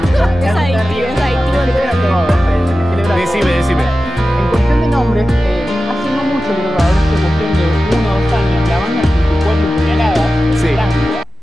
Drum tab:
CC |------|------|------|x-----|
RD |------|------|------|xxxxxx|
HH |xxxxxx|xxxxxx|xxx---|------|
SD |---o--|---o--|------|---o--|
BD |o-----|o-----|o-o---|o-----|

CC |------|
RD |xxxxxx|
HH |------|
SD |---o--|
BD |o-----|